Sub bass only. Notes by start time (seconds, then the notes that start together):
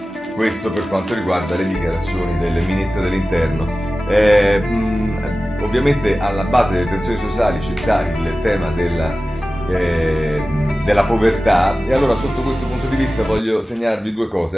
1.75 F1
2.72 A1
3.03 F1
4.31 F1
4.79 E1
5.27 F1
6.86 D1
7.83 F#1
8.14 D1
9.41 E1
9.90 D1
10.37 E1
11.97 F1
12.93 A1
13.25 F1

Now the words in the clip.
Questo per quanto riguarda le dichiarazioni del ministro dell'interno. Eh, mh, ovviamente alla base delle tensioni sociali ci sta il tema della, eh, della povertà e allora sotto questo punto di vista voglio segnalarvi due cose.